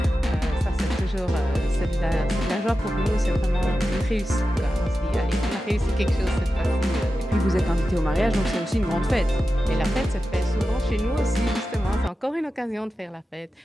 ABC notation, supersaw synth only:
X:1
M:4/4
L:1/16
Q:"Swing 16ths" 1/4=159
K:F
V:1 name="Supersaw synth"
[B,EGc]6 [B,CEGc]4 z3 [B,CEGB]3 | [G,DFA]6 [G,DFAc]4 z3 [G,DFAc]3 | [DA]6 [G,DFAc]4 z3 [B,DFAc]3 | z6 [B,DFAc]4 z3 [B,CEGB]3 |
[B,CEG]6 [B,CEGc]4 z3 [B,CEGB]3 | [G,DFAc]6 [G,DFAc]4 z3 [G,DFAc]3 | [G,DFAc]6 [G,DFAc]4 z3 [B,DFAc]3 | [B,DA]6 [B,DFAc]4 z3 [B,CEGB]3 |]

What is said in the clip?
Euh, ça, c'est toujours, euh, c'est de, la- c'est de la joie pour nous. C'est vraiment une réussite. Quoi. On se dit, allez, on a réussi quelque chose cette fois-ci. euh. Et puis vous êtes invité au mariage, donc c'est aussi une grande fête. Et la fête se fait souvent chez nous aussi, justement. C'est encore une occasion de faire la fête.